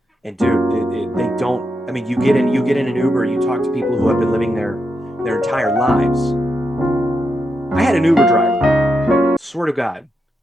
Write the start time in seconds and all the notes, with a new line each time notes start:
0.40 F#2 F#3 A#3 F4
1.14 F#3 D#4
2.17 B2 F#3
2.24 G#3 D#4
2.97 F#3 C#4
3.36 F#4
3.59 G#4
3.82 B4
3.98 F#2 C#3
4.06 A#3 F4
5.19 F#4
5.30 A#4
5.41 C#5
5.53 D#5
5.64 F5
5.76 F#5
5.87 C#2 C#3 B3 F4
6.78 D#3 C#4 F4
7.71 F#2
8.16 F#3 A#3 F4 F5
8.61 C#2 D#5
8.65 D#4
9.06 F#3 A#3 F4
9.10 C#4 C#5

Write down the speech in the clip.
and dude, it, it, they don't. I mean, you get in, you get in an Uber, you talk to people who have been living there their entire lives. I had an Uber driver, swear to God,